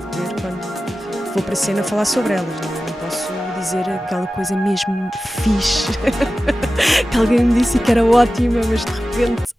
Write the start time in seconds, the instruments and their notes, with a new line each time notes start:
Already playing: analog synth pad G#3 A#3 F5, soft synth lead G#4, riser
0.01 shaker
0.13 synth pluck D#3, supersaw synth A#3 C#4 F#4 A#4, open hi-hat
0.26 closed hi-hat, shaker
0.38 synth pluck D#4, kick, snare, closed hi-hat, shaker
0.51 supersaw synth A#3 C#4 F#4 G#4, closed hi-hat, shaker
0.63 analog synth bass C#2, open hi-hat
0.76 synth pluck D#4, closed hi-hat, shaker
0.87 synth pluck F#4, kick, snare, closed hi-hat, shaker
1.00 supersaw synth A#3 C#4 F#4 G#4, synth pluck D#4, shaker
1.13 synth pluck A#3, open hi-hat
1.26 synth pluck F#4, closed hi-hat, shaker
1.38 supersaw synth D#3 C#4 D#4 F#4 A#4, analog synth pad D#3 C#4 F#4, soft synth lead C#5, kick, snare, closed hi-hat, shaker
1.50 shaker
1.63 synth pluck D#3, snare, open hi-hat
1.76 supersaw synth D#3 C#4 D#4 F#4 G#4, closed hi-hat, shaker
1.87 synth pluck D#4, kick, snare, closed hi-hat, shaker
2.02 shaker
2.13 supersaw synth D#3 C#4 D#4 F#4 C#5, soft synth lead A#4, snare, open hi-hat
2.26 synth pluck D#4, closed hi-hat, shaker
2.37 synth pluck F#4, kick, snare, closed hi-hat, shaker
2.50 supersaw synth D#3 C#4 D#4 F#4 A#4, synth pluck D#4, closed hi-hat, shaker
2.63 synth pluck A#3, snare, open hi-hat
2.75 synth pluck F#4, closed hi-hat, shaker
2.88 soft synth lead D#5, kick, snare, closed hi-hat, shaker
3.01 supersaw synth D#3 C#4 D#4 F#4 A#4, shaker
3.13 synth pluck D#3, snare, open hi-hat
3.26 closed hi-hat, shaker
3.38 soft synth lead F#5
3.88 soft synth lead G#5
5.13 snare
5.26 snare
5.37 analog synth pad F#3 G#3 A#3, supersaw synth A#3 C#4 F#4 G#4, synth pluck D#4 D#5, soft synth lead A#4, synth texture A#5, kick, closed hi-hat, crash, downlifter, shaker
5.50 shaker
5.63 analog synth bass F#1, open hi-hat, shaker
5.75 supersaw synth A#3 C#4 F#4 G#4, synth pluck D#4 D#5, closed hi-hat, shaker
5.88 synth pluck F#4 F#5, kick, clap, closed hi-hat, shaker
6.01 synth pluck D#4 D#5, shaker
6.13 analog synth bass F#1, supersaw synth A#3 C#4 F#4 A#4, synth pluck A#3 A#4, soft synth lead G#4, open hi-hat, shaker
6.26 synth pluck F#4 F#5, closed hi-hat, shaker
6.38 kick, closed hi-hat, shaker
6.50 supersaw synth A#3 C#4 F#4 G#4, closed hi-hat, shaker
6.63 analog synth bass C#2, synth pluck D#3 D#4, open hi-hat, shaker
6.75 closed hi-hat, shaker
6.87 synth pluck D#4 D#5, soft synth lead F4, kick, clap, closed hi-hat, shaker
7.01 supersaw synth A#3 C#4 F#4 G#4, shaker
7.13 analog synth bass F#1, open hi-hat, shaker
7.26 synth pluck D#4 D#5, closed hi-hat, shaker
7.38 supersaw synth A#3 C#4 F#4 G#4, soft synth lead F4, synth pluck F#4 F#5, kick, closed hi-hat, shaker
7.50 synth pluck D#4 D#5, open hi-hat, shaker
7.63 analog synth bass F#1, synth pluck A#3 A#4, open hi-hat, shaker
7.75 supersaw synth A#3 C#4 F#4 G#4, synth pluck F#4 F#5, closed hi-hat, shaker
7.88 soft synth lead G#4, kick, clap, closed hi-hat, shaker
8.00 shaker
8.12 analog synth bass F#1, synth pluck D#3 D#4, supersaw synth A#3 C#4 F#4 A#4, open hi-hat, shaker
8.25 closed hi-hat, shaker
8.38 synth pluck D#4 D#5, kick, closed hi-hat, shaker
8.51 supersaw synth A#3 C#4 F#4 G#4, closed hi-hat, shaker
8.63 analog synth bass C#2, open hi-hat, shaker
8.76 synth pluck D#4 D#5, closed hi-hat, shaker
8.87 synth pluck F#4 F#5, kick, clap, closed hi-hat, shaker
9.01 supersaw synth A#3 C#4 F#4 G#4, synth pluck D#4 D#5, shaker
9.13 analog synth bass F#1, synth pluck A#3 A#4, open hi-hat, shaker
9.25 synth pluck F#4 F#5, closed hi-hat, shaker
9.38 analog synth pad D#3 C#4 F5, supersaw synth D#3 C#4 D#4 F#4 A#4, soft synth lead C#5, kick, closed hi-hat, shaker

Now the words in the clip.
que ter quando Sim. vou para a cena falar sobre elas, não é? Não posso dizer aquela coisa mesmo fixe que alguém me disse que era ótima, mas de repente